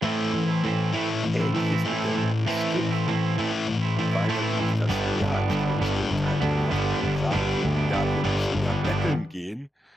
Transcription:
X:1
M:4/4
L:1/16
Q:1/4=99
K:Am
V:1 name="Clean electric guitar"
[A,,E,A,CE]3 [A,CE] [A,,E,A,CE]2 [E,A,CE]3 [A,CE] [E,A,CE] [A,CE] [A,,E,A,CE]2 [E,A,CE]2 | [A,,E,A,CE]3 [A,CE] [A,,E,A,CE]2 [E,A,CE]3 [A,CE] [E,A,CE] [A,CE] [A,,E,A,CE]2 [E,A,CE]2 | [G,,D,G,B,D]3 [G,B,D] [G,,D,G,B,D]2 [D,G,B,D]3 [G,B,D] [D,G,B,D] [G,B,D] [G,,D,G,B,D]2 [D,G,B,D]2 | [G,,D,G,B,D]3 [G,B,D] [G,,D,G,B,D]2 [D,G,B,D]3 [G,B,D] [D,G,B,D] [G,B,D] z4 |]
V:2 name="Distorted electric guitar" clef=bass
[A,,E,A,]2 [A,,E,]2 [A,,E,]2 [A,,E,A,]2 [A,,E,]2 [A,,E,]2 [A,,E,A,]2 [A,,E,]2 | [A,,E,A,]2 [A,,E,]2 [A,,E,]2 [A,,E,A,]2 [A,,E,]2 [A,,E,]2 [A,,E,A,]2 [A,,E,]2 | [G,,D,G,]2 [G,,D,]2 [G,,D,]2 [G,,D,G,]2 [G,,D,]2 [G,,D,]2 [G,,D,G,]2 [G,,D,]2 | [G,,D,G,]2 [G,,D,]2 [G,,D,]2 [G,,D,G,]2 [G,,D,]2 [G,,D,]2 z4 |]
V:3 name="Picked electric bass" clef=bass
z16 | z16 | G,,,2 G,,,2 G,,,2 G,,,2 G,,,2 D,,2 G,,,2 G,,,2 | G,,,2 D,,2 G,,,2 G,,,2 G,,,2 G,,,2 z4 |]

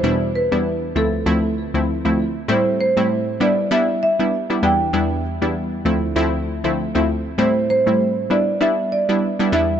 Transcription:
X:1
M:4/4
L:1/16
Q:"Swing 16ths" 1/4=98
K:Am
V:1 name="Marimba"
c2 B4 A8 z2 | c2 c4 d2 e2 e4 g2- | g6 z8 z2 | c2 c4 d2 e2 d4 e2 |]
V:2 name="Synth pluck"
[E,,B,,G,DE]3 [E,,G,B,DE]3 [D,,F,A,CE]2 [D,,F,A,CE]3 [D,,F,A,CE] z [D,,F,A,CE] z2 | [A,,G,A,CE]3 [A,,G,A,CE]3 [G,B,DE]2 [G,B,DE]3 [G,B,DE] z [G,B,DE] [E,,G,B,DE]2 | [E,,G,B,DE]3 [E,,G,B,DE]3 [D,,F,A,CE]2 [D,,F,A,CE]3 [D,,F,A,CE] z [D,,F,A,CE] z2 | [A,,G,A,CE]3 [A,,G,A,CE]3 [G,B,DE]2 [G,B,DE]3 [G,B,DE] z [G,B,DE] [E,,G,B,DE]2 |]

